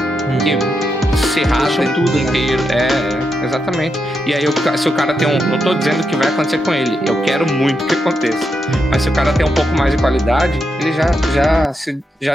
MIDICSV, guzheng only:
0, 0, Header, 1, 2, 480
1, 0, Start_track
1, 0, Key_signature, -3, "minor"
1, 0, Tempo, 416667
1, 461, Time_signature, 4, 2, 24, 8
1, 13422, End_track
2, 0, Start_track
2, 0, Title_t, "Guzheng"
2, 0, Program_c, 0, 107
2, 0, Note_on_c, 0, 63, 72
2, 0, Note_on_c, 0, 65, 83
2, 0, Note_on_c, 0, 67, 84
2, 0, Note_on_c, 0, 71, 83
2, 455, Note_off_c, 0, 67, 0
2, 459, Note_on_c, 0, 67, 88
2, 660, Note_off_c, 0, 71, 0
2, 700, Note_on_c, 0, 68, 81
2, 769, Note_off_c, 0, 67, 0
2, 940, Note_on_c, 0, 67, 80
2, 1009, Note_off_c, 0, 68, 0
2, 1295, Note_off_c, 0, 63, 0
2, 1299, Note_on_c, 0, 63, 82
2, 1415, Note_off_c, 0, 65, 0
2, 1420, Note_on_c, 0, 65, 84
2, 1897, Note_off_c, 0, 67, 0
2, 1902, Note_on_c, 0, 67, 87
2, 2140, Note_on_c, 0, 71, 78
2, 2380, Note_on_c, 0, 72, 90
2, 2449, Note_off_c, 0, 71, 0
2, 2619, Note_on_c, 0, 68, 74
2, 2688, Note_off_c, 0, 67, 0
2, 2860, Note_on_c, 0, 67, 79
2, 2929, Note_off_c, 0, 68, 0
2, 3215, Note_off_c, 0, 63, 0
2, 3220, Note_on_c, 0, 63, 71
2, 3336, Note_off_c, 0, 65, 0
2, 3340, Note_on_c, 0, 65, 84
2, 3818, Note_off_c, 0, 67, 0
2, 3822, Note_on_c, 0, 67, 75
2, 4297, Note_off_c, 0, 72, 0
2, 4301, Note_on_c, 0, 72, 88
2, 4541, Note_on_c, 0, 68, 81
2, 4610, Note_off_c, 0, 67, 0
2, 4780, Note_on_c, 0, 67, 78
2, 4849, Note_off_c, 0, 68, 0
2, 5137, Note_off_c, 0, 63, 0
2, 5142, Note_on_c, 0, 63, 84
2, 5257, Note_off_c, 0, 65, 0
2, 5261, Note_on_c, 0, 65, 85
2, 5737, Note_off_c, 0, 67, 0
2, 5742, Note_on_c, 0, 67, 92
2, 5980, Note_on_c, 0, 71, 85
2, 6050, Note_off_c, 0, 72, 0
2, 6216, Note_off_c, 0, 65, 0
2, 6220, Note_on_c, 0, 65, 93
2, 6462, Note_on_c, 0, 68, 82
2, 6531, Note_off_c, 0, 67, 0
2, 6700, Note_on_c, 0, 67, 84
2, 6769, Note_off_c, 0, 68, 0
2, 7057, Note_off_c, 0, 63, 0
2, 7062, Note_on_c, 0, 63, 77
2, 7176, Note_off_c, 0, 65, 0
2, 7181, Note_on_c, 0, 65, 79
2, 7655, Note_off_c, 0, 65, 0
2, 7660, Note_on_c, 0, 65, 84
2, 8134, Note_off_c, 0, 67, 0
2, 8139, Note_on_c, 0, 67, 91
2, 8341, Note_off_c, 0, 71, 0
2, 8379, Note_on_c, 0, 68, 85
2, 8448, Note_off_c, 0, 67, 0
2, 8620, Note_on_c, 0, 67, 79
2, 8689, Note_off_c, 0, 68, 0
2, 8975, Note_off_c, 0, 63, 0
2, 8979, Note_on_c, 0, 63, 81
2, 9094, Note_off_c, 0, 65, 0
2, 9099, Note_on_c, 0, 65, 86
2, 9576, Note_off_c, 0, 67, 0
2, 9581, Note_on_c, 0, 67, 85
2, 9819, Note_on_c, 0, 71, 78
2, 10058, Note_on_c, 0, 72, 90
2, 10127, Note_off_c, 0, 71, 0
2, 10299, Note_on_c, 0, 68, 72
2, 10368, Note_off_c, 0, 67, 0
2, 10538, Note_on_c, 0, 67, 80
2, 10607, Note_off_c, 0, 68, 0
2, 10894, Note_off_c, 0, 63, 0
2, 10899, Note_on_c, 0, 63, 70
2, 11014, Note_off_c, 0, 65, 0
2, 11018, Note_on_c, 0, 65, 83
2, 11497, Note_off_c, 0, 67, 0
2, 11502, Note_on_c, 0, 67, 74
2, 11976, Note_off_c, 0, 72, 0
2, 11981, Note_on_c, 0, 72, 87
2, 12220, Note_on_c, 0, 68, 81
2, 12289, Note_off_c, 0, 67, 0
2, 12460, Note_on_c, 0, 67, 75
2, 12529, Note_off_c, 0, 68, 0
2, 12817, Note_off_c, 0, 63, 0
2, 12822, Note_on_c, 0, 63, 83
2, 12935, Note_off_c, 0, 65, 0
2, 12940, Note_on_c, 0, 65, 87
2, 13415, Note_off_c, 0, 67, 0
2, 13422, Note_off_c, 0, 63, 0
2, 13422, Note_off_c, 0, 65, 0
2, 13422, Note_off_c, 0, 72, 0
2, 13422, End_track
0, 0, End_of_file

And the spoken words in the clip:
Uhum. Que deixam tudo, né? inteiro. É, é, exatamente. E aí, se o cara tem um. Não tô dizendo que vai acontecer com ele. Eu quero muito que aconteça. Mas se o cara tem um pouco mais de qualidade, ele já, já, se, já